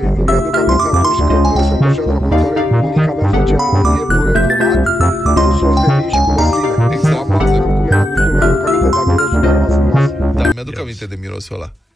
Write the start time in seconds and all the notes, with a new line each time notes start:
0.03 G1
0.17 F#1
0.27 F1 A3 F4 G4 E5 E6
0.53 A3 F4 G4 E5 F6
0.67 C2 C6
0.79 F2 D6
0.93 F2 D6
1.04 C6
1.19 D2
1.29 C#2 C#4 F4 C5 D#5
1.45 G#5
1.55 C#2 G5
1.81 C#3
2.06 C#2
2.20 C#2
2.31 D#2 D#4 G4 D5 F5
2.56 D#4 G4 D5 F5
2.71 A#2
2.82 D#3
2.96 D#3
3.22 G2
3.33 G1 B3 G4 A4 F#5
3.47 G1
3.59 B5
3.73 G2
3.84 D2 D6
4.09 E1 F#6
4.24 F#1
4.34 F1 A3 F4 G4 E5 G6
4.50 A6
4.60 A3 F4 G4 E5 G6
4.74 C2
4.86 F2 F6
5.00 F2 E6
5.25 D2 D6
5.36 C#2 C#4 F4 C5 D#5 C6
5.62 C#2
5.77 G5
5.87 C#3
6.13 C#2 G#5
6.27 C#2
6.38 D#2 D#4 G4 D5 F5 A#5
6.53 D6
6.63 D#4 G4 D5 F5
6.78 A#2
6.89 D#3
7.03 D#3
7.29 G2
7.40 G1 B3 G4 A4 F#5
7.65 G1
7.91 G2 G6
8.16 G1 F#6
8.31 F#1
8.41 F1 A3 F4 G4 E5 F6
8.67 A3 F4 G4 E5 E6
8.73 F5
8.81 C2
8.93 F2 C6
9.07 F2
9.18 F6
9.32 D2
9.43 C#2 C#4 F4 C5 D#5
9.68 C#2
9.94 C#3
10.20 C#2
10.34 C#2
10.45 D#2 D4 F4 G4 D#5 G6